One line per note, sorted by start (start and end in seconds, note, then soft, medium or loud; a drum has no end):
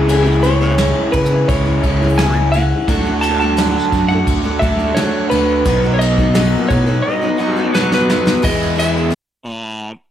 0.00 0.91 C#2 medium
0.00 1.46 C#3 medium
0.00 1.47 E3 medium
0.00 1.47 G#3 medium
0.00 1.48 C#4 medium
0.00 1.48 E4 medium
0.00 0.45 G#4 medium
0.08 0.26 C#3 medium
0.08 0.27 E3 medium
0.08 0.27 C#4 medium
0.08 0.26 E4 medium
0.08 0.25 G#4 medium
0.08 ride medium
0.26 0.62 C#4 soft
0.26 0.60 E4 soft
0.26 0.60 G#4 medium
0.43 1.15 C#5 loud
0.43 ride medium
0.61 0.78 C#4 soft
0.61 0.78 E4 soft
0.61 0.78 G#4 soft
0.78 1.13 C#3 medium
0.78 1.12 E3 medium
0.78 1.12 C#4 medium
0.78 1.12 E4 medium
0.78 1.13 G#4 medium
0.78 snare loud
0.78 ride medium
1.12 1.43 C#3 medium
1.12 1.31 E3 medium
1.12 1.31 C#4 medium
1.12 1.30 E4 medium
1.12 1.29 G#4 medium
1.12 1.49 B4 medium
1.12 kick medium
1.12 ride medium
1.30 1.66 C#4 soft
1.30 1.66 E4 soft
1.30 1.64 G#4 medium
1.48 1.78 C#2 medium
1.48 1.81 C#3 medium
1.48 1.82 E3 medium
1.48 1.82 G#3 medium
1.48 1.82 C#4 medium
1.48 1.81 E4 medium
1.48 2.20 C#5 loud
1.48 kick loud
1.48 ride medium
1.66 1.84 C#4 soft
1.66 1.84 E4 soft
1.66 1.83 G#4 medium
1.83 2.72 C#2 medium
1.83 2.52 C#3 medium
1.83 2.52 E3 medium
1.83 2.52 G#3 medium
1.83 2.01 C#4 medium
1.83 2.02 E4 medium
1.83 2.01 G#4 medium
1.83 kick medium
1.83 ride medium
2.03 2.19 C#4 soft
2.03 2.20 E4 soft
2.03 2.19 G#4 medium
2.18 2.53 C#3 medium
2.18 2.53 E3 medium
2.18 2.53 C#4 medium
2.18 2.53 E4 medium
2.18 2.54 G#4 medium
2.18 2.50 G#5 loud
2.18 snare loud
2.18 ride medium
2.52 2.88 E3 medium
2.52 2.88 C#4 medium
2.52 2.88 E4 medium
2.52 2.89 G#4 medium
2.52 3.21 F#5 loud
2.52 ride medium
2.88 3.76 D2 loud
2.88 3.05 D3 medium
2.88 3.06 F#3 medium
2.88 3.06 A3 medium
2.88 3.82 D4 medium
2.88 3.06 D4 medium
2.88 3.83 F#4 medium
2.88 3.04 F#4 medium
2.88 3.83 A4 medium
2.88 kick loud
2.88 ride medium
3.06 3.41 A3 soft
3.06 3.41 D4 medium
3.06 3.39 F#4 medium
3.21 3.38 A5 loud
3.21 ride medium
3.40 3.56 A3 soft
3.40 3.57 D4 soft
3.40 3.57 F#4 medium
3.40 4.11 A5 medium
3.57 3.92 D3 medium
3.57 3.91 F#3 medium
3.57 3.92 A3 medium
3.57 3.92 D4 medium
3.57 3.92 F#4 medium
3.57 snare loud
3.57 ride medium
3.91 4.21 F#2 medium
3.91 4.10 F#3 medium
3.91 4.10 A3 medium
3.91 4.39 D4 medium
3.91 4.10 D4 medium
3.91 4.39 F#4 medium
3.91 4.40 A4 medium
3.91 kick medium
3.91 ride medium
3.95 4.09 F#4 medium
4.08 4.44 A3 soft
4.08 4.44 D4 soft
4.08 4.42 F#4 medium
4.08 4.59 F#5 loud
4.27 4.56 D2 medium
4.27 kick loud
4.27 ride medium
4.43 4.61 A3 soft
4.43 5.54 D4 medium
4.43 4.62 D4 soft
4.43 4.61 F#4 medium
4.43 5.55 F#4 medium
4.43 5.55 A4 medium
4.59 4.91 D2 medium
4.59 4.79 F#3 medium
4.59 4.79 A3 medium
4.59 4.96 E5 medium
4.59 kick medium
4.59 ride medium
4.64 4.95 D3 medium
4.64 4.79 D4 medium
4.64 4.78 F#4 medium
4.80 4.96 A3 soft
4.80 4.96 D4 soft
4.80 4.97 F#4 medium
4.94 5.31 D3 medium
4.94 5.30 F#3 medium
4.94 5.30 A3 medium
4.94 5.31 D4 medium
4.94 5.31 F#4 medium
4.94 5.29 C#5 medium
4.94 snare loud
4.94 ride medium
5.30 5.61 D2 medium
5.30 5.66 F#3 medium
5.30 5.66 A3 medium
5.30 5.66 D4 medium
5.30 5.66 F#4 medium
5.30 5.93 B4 medium
5.30 ride medium
5.65 6.54 B1 loud
5.65 5.83 B2 medium
5.65 5.84 F#3 medium
5.65 5.84 B3 medium
5.65 6.60 D#4 medium
5.65 5.84 D#4 medium
5.65 6.60 F#4 medium
5.65 5.83 F#4 medium
5.65 6.61 B4 medium
5.65 kick loud
5.65 ride medium
5.84 6.19 B3 soft
5.84 6.19 D#4 soft
5.84 6.18 F#4 soft
5.94 6.01 C#5 medium
5.99 6.65 D#5 loud
5.99 ride medium
6.18 6.35 B3 soft
6.18 6.35 D#4 soft
6.18 6.35 F#4 medium
6.18 kick medium
6.34 6.70 B2 medium
6.34 6.69 F#3 medium
6.34 6.70 B3 medium
6.34 6.70 D#4 medium
6.34 6.71 F#4 medium
6.34 snare loud
6.34 ride medium
6.68 6.99 B2 medium
6.68 6.88 F#3 medium
6.68 6.87 B3 medium
6.68 7.17 D#4 medium
6.68 6.87 D#4 medium
6.68 7.18 F#4 medium
6.68 7.18 B4 medium
6.68 7.02 C#5 medium
6.68 kick medium
6.68 ride medium
6.72 6.85 F#4 medium
6.87 7.23 B3 soft
6.87 7.21 D#4 soft
6.87 7.20 F#4 medium
7.02 7.73 D#5 medium
7.21 7.39 B3 soft
7.21 7.40 D#4 soft
7.21 8.32 D#4 medium
7.21 7.39 F#4 soft
7.21 8.33 F#4 medium
7.21 8.33 C#5 medium
7.39 7.73 B2 medium
7.39 7.56 F#3 medium
7.39 7.57 B3 medium
7.39 7.56 D#4 medium
7.39 7.55 F#4 medium
7.57 7.74 B3 soft
7.57 7.74 D#4 medium
7.57 7.74 F#4 medium
7.73 8.09 B2 medium
7.73 8.08 F#3 medium
7.73 8.09 B3 medium
7.73 8.09 D#4 medium
7.73 8.10 F#4 medium
7.73 7.92 B4 medium
7.73 8.03 C#5 medium
7.73 snare medium
7.92 8.46 B4 medium
7.92 snare medium
8.10 8.26 F#3 medium
8.10 8.26 B3 medium
8.10 8.25 D#4 medium
8.10 8.24 F#4 medium
8.10 snare medium
8.26 8.42 B3 soft
8.26 8.42 D#4 soft
8.26 8.43 F#4 medium
8.26 snare medium
8.42 9.11 E2 medium
8.42 9.15 E2 medium
8.42 9.12 B2 medium
8.42 8.75 E3 medium
8.42 8.96 G#3 medium
8.42 8.76 B3 medium
8.42 8.76 E4 medium
8.42 8.75 E4 medium
8.42 8.77 G#4 medium
8.42 8.75 G#4 medium
8.42 8.75 B4 medium
8.42 8.79 D#5 medium
8.42 kick loud
8.42 crash loud
8.42 tambourine soft
8.42 crash medium
8.63 tambourine soft
8.76 9.09 E3 medium
8.76 9.10 B3 medium
8.76 9.11 E4 medium
8.76 9.15 E4 medium
8.76 9.11 G#4 medium
8.76 9.15 G#4 medium
8.76 9.15 C#5 medium
8.76 9.15 E5 loud
8.76 tambourine medium
8.76 crash medium
8.94 9.13 E3 medium
8.94 9.13 G#3 medium
8.94 9.14 B3 medium
8.94 9.15 E4 medium
8.94 tambourine soft
9.10 9.15 E3 medium
9.10 9.15 B3 medium